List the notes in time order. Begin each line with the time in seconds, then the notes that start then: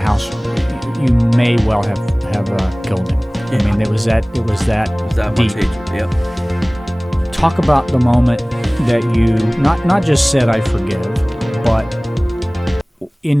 Already playing: A#2 C#4 F4 A#4 C#5
0.07 A#1 F3 C#4 A#4 C5, kick, closed hi-hat, crash
0.19 closed hi-hat
0.32 A#2, closed hi-hat
0.45 A#2 C#4 F4 A#4 C5, closed hi-hat
0.57 A#1, kick, snare, closed hi-hat
0.70 closed hi-hat
0.82 A#2, closed hi-hat
0.95 closed hi-hat
1.07 A#1, kick, closed hi-hat
1.20 closed hi-hat
1.33 A#2 C#4 F4 A#4 C5, closed hi-hat
1.45 closed hi-hat
1.58 A#1, kick, snare, closed hi-hat
1.71 closed hi-hat
1.83 A#2, closed hi-hat
1.96 A#2, closed hi-hat
2.08 A#1, kick, closed hi-hat
2.21 closed hi-hat
2.34 A#2, closed hi-hat
2.46 A#2 C#4 F4 A#4 C5, closed hi-hat
2.59 A#1, kick, snare, closed hi-hat
2.72 closed hi-hat
2.84 A#2, closed hi-hat
2.97 closed hi-hat
3.09 A#1, kick, closed hi-hat
3.22 closed hi-hat
3.35 A#2 C#4 F4 A#4 C5, snare, closed hi-hat
3.47 closed hi-hat
3.60 A#1, kick, snare, closed hi-hat
3.72 closed hi-hat
3.85 A#2, closed hi-hat
3.98 A#2, closed hi-hat
4.10 F1 A3 A4, kick, closed hi-hat
4.23 closed hi-hat
4.35 F2, closed hi-hat
4.48 F2 F3 C4 F4 A4 C5, closed hi-hat
4.61 F1, kick, snare, closed hi-hat
4.73 closed hi-hat
4.86 F2, closed hi-hat
4.99 closed hi-hat
5.11 F1, kick, closed hi-hat
5.24 closed hi-hat
5.36 F2 F3 C4 F4 A4 C5, closed hi-hat
5.49 closed hi-hat
5.61 F1, kick, snare, closed hi-hat
5.74 closed hi-hat
5.87 F2, closed hi-hat
5.99 F2, closed hi-hat
6.12 F1, kick, closed hi-hat
6.25 closed hi-hat
6.37 F2, closed hi-hat
6.50 F2 F3 C4 F4 A4 C5, closed hi-hat
6.62 F1, kick, snare, closed hi-hat
6.75 closed hi-hat
6.87 F2, closed hi-hat
7.00 closed hi-hat
7.13 F1, kick, closed hi-hat
7.25 closed hi-hat
7.38 F2 F3 C4 F4 A4 C5, snare, closed hi-hat
7.51 closed hi-hat
7.63 F1, kick, snare, closed hi-hat
7.76 closed hi-hat
7.88 F2, closed hi-hat
8.01 F2, closed hi-hat
8.13 A#1 C#3 A#3 F4 C5, kick, closed hi-hat
8.26 closed hi-hat
8.39 A#2 A#4, closed hi-hat
8.51 A#2 C#4 F4 A#4 C5, closed hi-hat
8.64 A#1 D#4, kick, snare, closed hi-hat
8.77 closed hi-hat
8.89 A#2 F4, closed hi-hat
9.02 closed hi-hat
9.14 A#1, kick, closed hi-hat
9.27 closed hi-hat
9.40 A#2 C#4 F4 A#4 C5, closed hi-hat
9.52 closed hi-hat
9.65 A#1, kick, snare, closed hi-hat
9.77 closed hi-hat
9.90 A#2, closed hi-hat
10.03 A#2, closed hi-hat
10.15 A#1 D#4 C#5, kick, closed hi-hat
10.28 closed hi-hat
10.40 A#2 C5, closed hi-hat
10.53 A#2 A#3 C#4 F4 C5, closed hi-hat
10.66 A#1 F4, kick, snare, closed hi-hat
10.78 closed hi-hat
10.91 A#2 A4, closed hi-hat
11.03 closed hi-hat
11.16 A#1, kick, closed hi-hat
11.29 closed hi-hat
11.41 A#2 A#3 C#4 F4 C5, snare, closed hi-hat
11.54 closed hi-hat
11.66 A#1, kick, snare, closed hi-hat
11.79 closed hi-hat
11.92 A#2, closed hi-hat
12.04 A#2, closed hi-hat
12.17 F1 F3 A3 F4 A4, kick, closed hi-hat
12.30 closed hi-hat
12.42 F2 A4, closed hi-hat
12.55 F2 F3 C4 F4 A4 C5, closed hi-hat
12.67 F1, kick, snare, closed hi-hat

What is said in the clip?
house, you may well have have uh, killed him. Yeah. I mean, it was that it was that it was that deep. much hatred. Yep. talk about the moment that you not not just said I forgive, but in